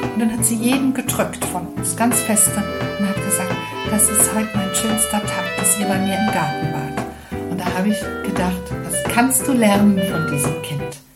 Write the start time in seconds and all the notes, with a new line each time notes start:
Already playing: G4 B4
0.03 A1 G3 B3 E4 G4, cajon slap
0.37 B1 B2 F3 A3 D4 A4, cajon bass
0.59 B3 D4 F4 A4
0.72 B2 F3 A3 D4 A4, cajon slap
1.07 E2 E3 B3 D4 G#4, cajon bass
1.41 E3 B3 D4 E4 F4 G#4, cajon slap
1.77 A1 E3 G3 C4 E4 A4, cajon bass
1.98 C4 E4 G4 A4
2.11 E3 G3 C4 E4 A4 C5 E5, cajon slap
2.34 A4 D5
2.45 E1 E3 G3 C4 E4 A4, cajon bass
2.68 C4 E4 G4 B4
2.81 E3 G3 C4 E4 A4, cajon slap
3.15 A1 E3 G3 C4 E4 A4 C5, cajon bass
3.50 E3 G3 C4 E4 A4, cajon slap
3.71 C4 E4 G4 A4
3.85 E1 E3 G3 C4 E4 A4 D5, cajon bass
4.07 A4 C5
4.19 E3 G3 C4 E4 A4, cajon slap
4.42 C5 E5
4.54 D2 D3 F#3 B3 F#4 A4 D5, cajon bass
4.66 cajon slap
4.77 cajon slap
4.89 D3 F#3 B3 F#4 A4, cajon slap
5.22 A1 D3 F#3 B3 F#4 A4 D5, cajon bass
5.46 B4 E5
5.57 D3 F#3 B3 F#4 A4, cajon slap
5.80 B3 D4 E4 G4 D5 F#5
5.92 G1 G3 B3 E4 G4 D5 G5, cajon bass
6.27 G3 B3 E4 G4, cajon slap
6.50 B3 D4 E4 G4
6.62 D2 G3 B3 E4 G4, cajon bass
6.97 G3 B3 E4 G4, cajon slap
7.31 G2 G3 B3 D4 E4 G4, cajon bass, cajon slap
7.66 F#2 G3 B3 E4 G4 B4, cajon bass, cajon slap
7.89 D5, cajon slap
8.01 E2 G3 B3 E4 G4 A#4, cajon bass, cajon slap
8.22 G3 B3 D4 E4 A4 B4
8.36 D2 G3 B3 E4 G4 B4, cajon bass, cajon slap
8.58 cajon slap
8.70 C2 C3 E3 G3 C4 E4 A4 C5, cajon bass, cajon slap
8.93 D5
9.05 B1 C3 E3 G3 C4 E4 A4 A#4, cajon bass, cajon slap
9.27 C5, cajon slap
9.39 A1 C3 E3 G3 C4 E4 A4 C5, cajon bass, cajon slap
9.73 F#1 C3 E3 G3 A3 C4 E4 G4 A4 C5, cajon bass, cajon slap
9.97 D5, cajon slap
10.09 G1 G3 B3 E4 G4 A#4, cajon bass, cajon slap
10.31 B4
10.44 A1 G3 B3 E4 G4 B4, cajon bass, cajon slap
10.79 B1 G3 B3 E4 G4 B4, cajon bass, cajon slap